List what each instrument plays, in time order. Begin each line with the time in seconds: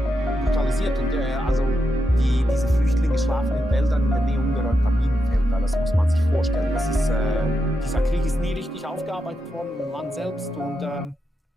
Already playing: 808-style bass G1, ambient pad D#3 A#3 C#4 D#4 F4 G4
0.05 felt piano D#5
0.27 felt piano F5
0.46 808-style bass D#1, felt piano D#5
0.87 felt piano C#5
1.48 808-style bass D#1, felt piano C5
2.09 808-style bass A#1, ambient pad G#3
2.49 felt piano C#5
2.69 808-style bass A#1
3.10 felt piano C5
3.31 felt piano C#5
3.51 felt piano D#5
3.71 808-style bass A#1, felt piano C#5
4.11 felt piano F5
4.72 808-style bass A#1
5.33 808-style bass D#1, ambient pad D#3 A#3 C#4 D#4 F4 G4
5.73 felt piano D#5
5.94 808-style bass D#2
6.34 felt piano C#5
6.44 808-style bass G1
6.54 felt piano D#5
6.75 felt piano F5
6.95 808-style bass D#1, felt piano D#5
7.35 felt piano C#5
7.96 808-style bass D#1, felt piano C5
8.57 ambient pad A#2 F3 C#4 G#4 C#5
8.97 felt piano C#5
9.59 felt piano C5
9.79 felt piano C#5
9.99 felt piano D#5
10.20 felt piano C#5
10.60 felt piano F5